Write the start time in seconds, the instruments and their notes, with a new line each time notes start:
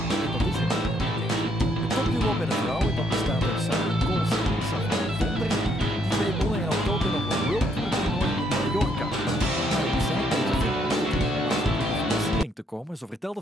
0.10 picked electric bass G2, overdriven electric guitar A2 E3 A3, lead electric guitar E4, snare, crash
0.24 picked electric bass A1, overdriven electric guitar A2 E3, lead electric guitar G4
0.40 picked electric bass E1, overdriven electric guitar A2 E3, lead electric guitar A4, kick, crash
0.55 picked electric bass A1, overdriven electric guitar A2 E3, lead electric guitar C5
0.70 picked electric bass A1, overdriven electric guitar A2 E3 A3, snare, crash
0.85 picked electric bass A1, overdriven electric guitar A2 E3, kick
1.00 picked electric bass A1, overdriven electric guitar A2 E3 A3, lead electric guitar A4, kick, crash
1.15 picked electric bass A1, overdriven electric guitar A2 E3, lead electric guitar G4
1.29 picked electric bass A1, overdriven electric guitar A2 E3 A3, lead electric guitar E4, snare, crash
1.45 picked electric bass A1, overdriven electric guitar A2 E3, lead electric guitar E4
1.60 picked electric bass G1, overdriven electric guitar A2 E3, kick, crash
1.76 picked electric bass A1, overdriven electric guitar A2 E3
1.90 picked electric bass A1, overdriven electric guitar A2 E3 A3, snare, crash
2.06 picked electric bass G1, overdriven electric guitar A2 E3, kick
2.21 picked electric bass A1, overdriven electric guitar A2 E3 A3, kick, crash
2.36 picked electric bass A1, overdriven electric guitar A2 E3
2.50 picked electric bass G2, overdriven electric guitar A2 E3 A3, snare, crash
2.66 picked electric bass A1, overdriven electric guitar A2 E3, lead electric guitar G5
2.81 picked electric bass E1, overdriven electric guitar A2 E3, lead electric guitar E5, kick, crash
2.96 picked electric bass A1, overdriven electric guitar A2 E3
3.10 picked electric bass A1, overdriven electric guitar A2 E3 A3, snare, crash
3.26 picked electric bass A1, overdriven electric guitar A2 E3, kick
3.41 picked electric bass A1, overdriven electric guitar A2 E3 A3, lead electric guitar C5, kick, crash
3.55 picked electric bass A1, overdriven electric guitar A2 E3, lead electric guitar C5
3.70 picked electric bass A1, overdriven electric guitar A2 E3 A3, lead electric guitar G4, snare, crash
3.86 picked electric bass A1, overdriven electric guitar A2 E3, lead electric guitar A4
4.01 picked electric bass G1, overdriven electric guitar A2 E3, kick, crash
4.16 picked electric bass A1, overdriven electric guitar A2 E3
4.31 picked electric bass A1, overdriven electric guitar A2 E3 A3, snare, crash
4.45 picked electric bass G#1, overdriven electric guitar G#2 E3 G#3, kick
4.61 picked electric bass G#1, overdriven electric guitar G#2 E3 G#3, crash
4.75 picked electric bass G#1, overdriven electric guitar G#2 E3, lead electric guitar B4
4.90 picked electric bass F#2, overdriven electric guitar G#2 E3 G#3, lead electric guitar C#5, snare, crash
5.05 picked electric bass G#1, overdriven electric guitar G#2 E3, lead electric guitar E5
5.20 picked electric bass D2, overdriven electric guitar G#2 E3, lead electric guitar F#5, kick, crash
5.36 picked electric bass G#1, overdriven electric guitar G#2 E3, lead electric guitar E5
5.50 picked electric bass G#1, overdriven electric guitar G#2 E3 G#3, snare, crash
5.65 picked electric bass G#1, overdriven electric guitar G#2 E3, lead electric guitar F#5, kick
5.80 picked electric bass G#1, overdriven electric guitar G#2 E3 G#3, lead electric guitar E5, kick, crash
5.95 picked electric bass G#1, overdriven electric guitar G#2 E3
6.10 picked electric bass G#1, overdriven electric guitar G#2 E3 G#3, snare, crash
6.26 picked electric bass G#1, overdriven electric guitar G#2 E3
6.40 picked electric bass F#1, overdriven electric guitar G#2 E3, kick, crash
6.55 picked electric bass G#1, overdriven electric guitar G#2 E3
6.71 picked electric bass G#1, overdriven electric guitar G#2 E3 G#3, lead electric guitar G#5 C6, snare, crash
6.86 picked electric bass F#1, overdriven electric guitar G#2 E3, lead electric guitar B5 D6, kick
7.01 picked electric bass G1, overdriven electric guitar G2 D3 G3, lead electric guitar D6, kick, crash
7.16 picked electric bass G1, overdriven electric guitar G2 D3
7.30 picked electric bass E2, overdriven electric guitar G2 D3 G3, snare, crash
7.46 picked electric bass G1, overdriven electric guitar G2 D3
7.61 picked electric bass D2, overdriven electric guitar G2 D3, kick, crash
7.77 picked electric bass G1, overdriven electric guitar G2 D3, lead electric guitar D5 G5
7.91 picked electric bass G1, overdriven electric guitar G2 D3 G3, lead electric guitar D5 G5, snare, crash
8.06 picked electric bass G1, overdriven electric guitar G2 D3, lead electric guitar E5 A5, kick
8.20 picked electric bass G1, overdriven electric guitar G2 D3 G3, lead electric guitar E5 A5, kick, crash
8.36 picked electric bass G1, overdriven electric guitar G2 D3, lead electric guitar B5
8.50 picked electric bass G1, overdriven electric guitar G2 D3 G3, snare, crash
8.65 picked electric bass G1, overdriven electric guitar G2 D3
8.81 picked electric bass E1, overdriven electric guitar G2 D3, kick, crash
8.95 picked electric bass G1, overdriven electric guitar G2 D3
9.10 picked electric bass G1, overdriven electric guitar G2 D3 G3, lead electric guitar D4 D5, snare
9.25 picked electric bass E1, overdriven electric guitar G2 D3, snare
9.40 picked electric bass C2, overdriven electric guitar C3 E3 G3 C4 E4, lead electric guitar E4 E5, kick, crash
9.56 picked electric bass E2
9.62 lead electric guitar G4 G5
9.71 picked electric bass C2, snare, crash
9.84 picked electric bass C2, overdriven electric guitar E3 G3 C4 E4, lead electric guitar G4 G5
9.89 overdriven electric guitar C3
9.93 kick
10.00 picked electric bass C2, kick, crash
10.16 picked electric bass C2
10.30 picked electric bass G2, overdriven electric guitar C3 E3 G3 C4 E4, lead electric guitar A4 A5, snare, crash
10.45 picked electric bass G2, lead electric guitar B4 B5
10.53 kick
10.60 picked electric bass D2, overdriven electric guitar D3 A3 D4 F#4, kick, crash
10.76 picked electric bass D2
10.90 picked electric bass D2, lead electric guitar A4 A5, snare, crash
11.05 picked electric bass D2, overdriven electric guitar D3 A3 D4 F#4, lead electric guitar F#4 F#5
11.13 kick
11.20 picked electric bass D2, kick, crash
11.35 picked electric bass D2
11.50 picked electric bass D2, overdriven electric guitar D3 A3 D4 F#4, lead electric guitar A4 A5, snare, crash
11.64 picked electric bass A1, overdriven electric guitar A2 E3 A3 C#4 E4, kick
11.80 picked electric bass A1, lead electric guitar G4 G5, crash
11.95 picked electric bass D2
12.03 lead electric guitar F#4 F#5
12.09 picked electric bass A1, overdriven electric guitar A2 E3 A3 C#4 E4, snare, crash
12.24 picked electric bass A1, lead electric guitar E4 E5
12.33 kick
12.39 lead electric guitar C#4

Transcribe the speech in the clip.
En dat is er niet altijd meteen. Het topduo bij de vrouwen, dat bestaat uit Sarah Kools en Lisa van den Vonder. Die twee wonnen in oktober nog een World Tour toernooi in Mallorca. Maar ook zij moeten veel moeite doen om aan voldoende financiering te komen, zo vertelde